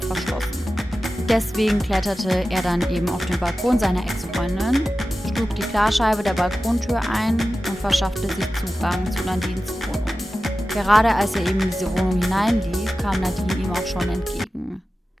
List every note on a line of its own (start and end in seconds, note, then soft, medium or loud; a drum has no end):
0.00 0.14 G#1 loud
0.00 6.85 D#3 medium
0.00 2.78 F#3 medium
0.00 10.91 G#3 medium
0.00 2.78 B3 medium
0.00 2.78 F#4 medium
0.00 0.16 F#4 loud
0.00 0.25 D#5 loud
0.00 mid tom medium
0.00 open hi-hat medium
0.00 shaker medium
0.16 clap loud
0.16 djembe tone medium
0.16 low conga loud
0.16 shaker soft
0.28 0.49 G#1 loud
0.28 0.65 B4 medium
0.28 kick loud
0.28 clap medium
0.28 closed hi-hat medium
0.28 high conga loud
0.28 shaker medium
0.42 clap medium
0.42 closed hi-hat soft
0.42 shaker soft
0.53 0.89 D#2 medium
0.53 open hi-hat medium
0.53 shaker medium
0.67 0.77 G#3 medium
0.67 closed hi-hat soft
0.67 djembe tone medium
0.67 shaker soft
0.79 0.86 G#3 medium
0.79 kick loud
0.79 clap medium
0.79 closed hi-hat medium
0.79 shaker medium
0.92 1.13 G#1 loud
0.92 1.03 G#3 medium
0.92 kick medium
0.92 clap soft
0.92 closed hi-hat soft
0.92 high conga loud
0.92 shaker soft
1.04 1.17 B3 medium
1.04 clap loud
1.04 mid tom medium
1.04 open hi-hat medium
1.04 djembe tone loud
1.04 shaker loud
1.18 1.28 D#2 medium
1.18 high conga medium
1.18 low conga loud
1.18 shaker soft
1.29 1.37 D#4 medium
1.29 kick loud
1.29 clap loud
1.29 closed hi-hat medium
1.29 shaker medium
1.43 closed hi-hat soft
1.43 mid tom medium
1.43 shaker soft
1.54 1.68 F#4 loud
1.54 open hi-hat medium
1.54 djembe tone medium
1.54 shaker medium
1.68 2.02 G#1 loud
1.68 clap medium
1.68 shaker soft
1.80 kick loud
1.80 closed hi-hat medium
1.80 shaker medium
1.94 clap loud
1.94 closed hi-hat soft
1.94 djembe tone loud
1.94 shaker soft
2.06 open hi-hat medium
2.06 shaker loud
2.19 2.30 G#3 medium
2.19 high conga loud
2.19 shaker soft
2.31 2.39 G#3 medium
2.31 kick loud
2.31 clap medium
2.31 closed hi-hat medium
2.31 low conga loud
2.31 shaker medium
2.44 2.56 G#3 medium
2.44 closed hi-hat soft
2.44 djembe tone medium
2.44 high conga loud
2.44 shaker soft
2.57 2.68 G#1 medium
2.57 2.69 B3 medium
2.57 clap loud
2.57 open hi-hat medium
2.57 shaker loud
2.70 2.80 D#1 loud
2.70 closed hi-hat soft
2.70 high conga medium
2.70 shaker soft
2.82 2.94 F#1 loud
2.82 6.85 A#3 medium
2.82 6.85 C#4 medium
2.82 2.90 D#4 medium
2.82 4.84 F#4 medium
2.82 3.61 C#5 loud
2.82 kick loud
2.82 clap medium
2.82 closed hi-hat medium
2.82 djembe tone loud
2.82 shaker medium
2.96 clap soft
2.96 closed hi-hat soft
2.96 high conga loud
2.96 shaker soft
3.07 3.21 F#4 loud
3.07 mid tom medium
3.07 open hi-hat medium
3.07 djembe slap medium
3.07 shaker medium
3.21 3.31 C#2 loud
3.21 clap medium
3.21 high conga loud
3.21 low conga loud
3.21 shaker soft
3.32 kick loud
3.32 clap medium
3.32 closed hi-hat medium
3.32 djembe tone medium
3.32 shaker medium
3.47 clap loud
3.47 closed hi-hat soft
3.47 mid tom medium
3.47 shaker soft
3.58 3.62 D#5 loud
3.58 open hi-hat medium
3.58 shaker loud
3.66 3.73 F#5 medium
3.72 4.06 F#1 loud
3.72 3.82 G#3 medium
3.72 3.83 D#5 loud
3.72 djembe tone medium
3.72 shaker soft
3.84 3.91 G#3 medium
3.84 4.30 F#5 loud
3.84 kick loud
3.84 clap medium
3.84 closed hi-hat medium
3.84 high conga medium
3.84 shaker medium
3.97 4.09 G#3 medium
3.97 closed hi-hat soft
3.97 shaker soft
4.09 4.21 F#1 loud
4.09 4.22 A#3 medium
4.09 clap loud
4.09 mid tom medium
4.09 open hi-hat medium
4.09 shaker loud
4.23 djembe tone medium
4.23 low conga loud
4.23 shaker soft
4.29 4.35 D#5 medium
4.34 4.56 F#1 loud
4.34 4.42 D#4 medium
4.34 4.72 C#5 loud
4.34 kick loud
4.34 clap loud
4.34 closed hi-hat medium
4.34 high conga loud
4.34 shaker medium
4.49 closed hi-hat soft
4.49 shaker soft
4.60 4.96 C#2 medium
4.60 4.73 F#4 loud
4.60 open hi-hat medium
4.60 djembe tone medium
4.60 shaker loud
4.74 clap loud
4.74 closed hi-hat soft
4.74 shaker soft
4.85 6.87 G#4 medium
4.85 5.64 C#5 loud
4.85 kick loud
4.85 closed hi-hat medium
4.85 shaker medium
4.99 5.20 F#1 medium
4.99 kick medium
4.99 clap medium
4.99 closed hi-hat soft
4.99 high conga loud
4.99 shaker soft
5.11 mid tom medium
5.11 open hi-hat medium
5.11 djembe tone medium
5.11 shaker loud
5.25 5.34 C#2 loud
5.25 5.35 G#3 medium
5.25 closed hi-hat soft
5.25 high conga loud
5.25 low conga loud
5.25 shaker soft
5.36 5.44 G#3 medium
5.36 kick loud
5.36 clap loud
5.36 closed hi-hat medium
5.36 shaker medium
5.50 5.61 G#3 medium
5.50 closed hi-hat soft
5.50 mid tom medium
5.50 djembe tone medium
5.50 shaker soft
5.62 5.74 A#3 medium
5.62 5.74 D#5 loud
5.62 clap medium
5.62 open hi-hat medium
5.62 shaker loud
5.76 6.09 F#1 loud
5.76 shaker soft
5.87 5.95 D#4 medium
5.87 6.35 G#4 medium
5.87 kick loud
5.87 clap medium
5.87 closed hi-hat medium
5.87 shaker medium
6.01 closed hi-hat soft
6.01 djembe tone medium
6.01 shaker soft
6.13 6.20 G#4 medium
6.13 open hi-hat medium
6.13 shaker medium
6.26 6.86 C#2 medium
6.26 6.37 F#3 loud
6.26 clap loud
6.26 closed hi-hat soft
6.26 high conga loud
6.26 shaker soft
6.38 6.85 C#5 loud
6.38 kick loud
6.38 clap loud
6.38 closed hi-hat medium
6.38 djembe tone loud
6.38 low conga medium
6.38 shaker medium
6.52 6.63 A#3 medium
6.52 clap medium
6.52 closed hi-hat soft
6.52 high conga loud
6.52 shaker soft
6.64 open hi-hat medium
6.64 shaker loud
6.78 closed hi-hat soft
6.78 high conga medium
6.78 shaker soft
6.89 7.01 G#1 loud
6.89 14.44 D#3 medium
6.89 10.92 F#3 medium
6.89 10.92 B3 medium
6.89 12.95 F#4 medium
6.89 7.94 D#5 loud
6.89 kick loud
6.89 closed hi-hat medium
6.89 shaker medium
7.03 clap medium
7.03 closed hi-hat soft
7.03 djembe tone medium
7.03 high conga loud
7.03 shaker soft
7.14 mid tom medium
7.14 open hi-hat medium
7.14 djembe slap medium
7.14 shaker loud
7.28 7.38 D#2 loud
7.28 7.39 G#3 medium
7.28 high conga medium
7.28 low conga loud
7.28 shaker soft
7.40 7.47 G#3 medium
7.40 kick loud
7.40 clap loud
7.40 closed hi-hat medium
7.40 djembe tone medium
7.40 shaker medium
7.54 7.65 G#3 medium
7.54 closed hi-hat soft
7.54 mid tom medium
7.54 shaker soft
7.65 7.73 F#4 medium
7.65 clap medium
7.65 open hi-hat medium
7.65 shaker medium
7.79 8.13 G#1 loud
7.79 shaker soft
7.90 7.98 D#4 medium
7.90 8.43 C#5 loud
7.90 kick loud
7.90 clap medium
7.90 closed hi-hat medium
7.90 high conga medium
7.90 djembe tone medium
7.90 shaker medium
8.05 closed hi-hat soft
8.05 shaker soft
8.16 8.28 G#1 loud
8.16 8.29 F#4 loud
8.16 mid tom medium
8.16 open hi-hat medium
8.16 shaker medium
8.30 clap medium
8.30 djembe tone medium
8.30 low conga loud
8.30 shaker soft
8.40 8.63 G#1 loud
8.40 8.89 D#5 loud
8.40 kick loud
8.40 clap loud
8.40 closed hi-hat medium
8.40 high conga loud
8.40 shaker medium
8.55 clap medium
8.55 closed hi-hat soft
8.55 shaker soft
8.67 9.03 D#2 medium
8.67 open hi-hat medium
8.67 shaker loud
8.80 8.91 G#3 medium
8.80 closed hi-hat soft
8.80 djembe tone medium
8.80 shaker soft
8.92 9.00 G#3 medium
8.92 9.97 F#5 loud
8.92 kick loud
8.92 clap medium
8.92 closed hi-hat medium
8.92 shaker medium
9.06 9.27 G#1 loud
9.06 9.17 G#3 medium
9.06 kick medium
9.06 clap soft
9.06 closed hi-hat soft
9.06 high conga loud
9.06 shaker soft
9.17 9.25 F#4 medium
9.17 clap medium
9.17 mid tom medium
9.17 open hi-hat medium
9.17 djembe tone medium
9.17 shaker medium
9.31 9.41 D#2 loud
9.31 high conga medium
9.31 low conga loud
9.31 shaker soft
9.43 9.51 D#4 medium
9.43 kick loud
9.43 clap loud
9.43 closed hi-hat medium
9.43 shaker medium
9.57 closed hi-hat soft
9.57 mid tom medium
9.57 shaker soft
9.68 9.82 F#4 loud
9.68 open hi-hat medium
9.68 djembe tone medium
9.68 shaker medium
9.82 10.16 G#1 loud
9.82 clap medium
9.82 shaker soft
9.94 10.46 D#5 loud
9.94 kick loud
9.94 closed hi-hat medium
9.94 shaker medium
10.07 clap medium
10.07 closed hi-hat soft
10.07 djembe tone loud
10.07 shaker soft
10.19 open hi-hat medium
10.19 shaker medium
10.33 10.44 G#3 medium
10.33 high conga medium
10.33 shaker soft
10.45 10.52 G#3 medium
10.45 10.81 C#5 medium
10.45 kick loud
10.45 clap loud
10.45 closed hi-hat medium
10.45 low conga loud
10.45 shaker soft
10.59 10.70 G#3 medium
10.59 closed hi-hat soft
10.59 high conga loud
10.59 djembe tone medium
10.59 shaker soft
10.70 10.82 G#1 medium
10.70 10.78 F#4 medium
10.70 clap medium
10.70 open hi-hat medium
10.70 shaker loud
10.84 10.94 D#1 medium
10.84 closed hi-hat soft
10.84 high conga medium
10.84 shaker soft
10.95 11.07 F#1 loud
10.95 14.44 G#3 medium
10.95 14.44 A#3 medium
10.95 14.44 C#4 medium
10.95 11.03 D#4 medium
10.95 11.68 A#4 medium
10.95 kick loud
10.95 clap medium
10.95 closed hi-hat medium
10.95 djembe tone medium
10.95 shaker medium
11.10 clap soft
11.10 closed hi-hat soft
11.10 high conga loud
11.10 shaker soft
11.21 11.34 F#4 loud
11.21 mid tom medium
11.21 open hi-hat loud
11.21 djembe slap medium
11.21 shaker medium
11.35 11.45 C#2 medium
11.35 clap medium
11.35 high conga loud
11.35 low conga loud
11.35 shaker soft
11.47 kick loud
11.47 clap loud
11.47 closed hi-hat medium
11.47 djembe tone medium
11.47 shaker soft
11.61 clap medium
11.61 closed hi-hat soft
11.61 mid tom medium
11.61 shaker soft
11.72 11.98 C#5 medium
11.72 open hi-hat medium
11.72 shaker medium
11.86 12.20 F#1 loud
11.86 11.96 G#3 medium
11.86 djembe tone medium
11.86 shaker soft
11.97 12.05 G#3 medium
11.97 12.50 D#5 loud
11.97 kick loud
11.97 clap medium
11.97 closed hi-hat medium
11.97 high conga medium
11.97 shaker soft
12.11 12.22 G#3 medium
12.11 closed hi-hat soft
12.11 shaker soft
12.23 12.35 F#1 loud
12.23 12.30 F#4 medium
12.23 clap medium
12.23 mid tom medium
12.23 open hi-hat loud
12.23 shaker medium
12.37 djembe tone medium
12.37 low conga loud
12.37 shaker soft
12.48 12.70 F#1 loud
12.48 12.56 D#4 medium
12.48 12.85 C#5 medium
12.48 kick loud
12.48 clap loud
12.48 closed hi-hat medium
12.48 high conga loud
12.48 shaker medium
12.62 closed hi-hat soft
12.62 shaker soft
12.73 13.09 C#2 medium
12.73 12.87 F#4 loud
12.73 open hi-hat medium
12.73 djembe tone medium
12.73 shaker medium
12.88 clap medium
12.88 closed hi-hat soft
12.88 shaker soft
12.99 14.44 G#4 medium
12.99 13.47 A#4 medium
12.99 kick loud
12.99 closed hi-hat medium
12.99 shaker medium
13.12 13.34 F#1 medium
13.12 kick medium
13.12 clap medium
13.12 closed hi-hat soft
13.12 high conga medium
13.12 shaker soft
13.25 mid tom medium
13.25 open hi-hat loud
13.25 djembe slap medium
13.25 djembe tone medium
13.25 shaker medium
13.38 13.48 C#2 medium
13.38 13.49 G#3 medium
13.38 closed hi-hat soft
13.38 high conga medium
13.38 low conga loud
13.38 shaker soft
13.50 13.57 G#3 medium
13.50 kick loud
13.50 clap loud
13.50 closed hi-hat medium
13.50 shaker soft
13.64 13.75 G#3 medium
13.64 closed hi-hat soft
13.64 mid tom medium
13.64 djembe tone medium
13.64 shaker soft
13.75 13.83 F#4 medium
13.75 14.02 C#5 loud
13.75 clap loud
13.75 open hi-hat medium
13.75 shaker medium
13.89 14.23 F#1 loud
13.89 closed hi-hat soft
13.89 shaker soft
14.01 14.08 D#4 medium
14.01 14.44 G#4 loud
14.01 kick loud
14.01 clap medium
14.01 closed hi-hat medium
14.01 shaker medium
14.14 closed hi-hat soft
14.14 djembe tone medium
14.14 shaker soft
14.26 14.38 D#1 medium
14.26 14.39 G#4 loud
14.26 open hi-hat medium
14.26 shaker medium
14.39 14.44 F#2 loud
14.39 14.44 F#3 medium
14.39 clap loud
14.39 closed hi-hat soft
14.39 high conga loud
14.39 shaker soft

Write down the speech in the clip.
verschlossen. Deswegen kletterte er dann eben auf den Balkon seiner Ex-Freundin, schlug die Klarscheibe der Balkontür ein und verschaffte sich Zugang zu Nadines Wohnung. Gerade als er eben in diese Wohnung hineinlief, kam Nadine ihm auch schon entgegen.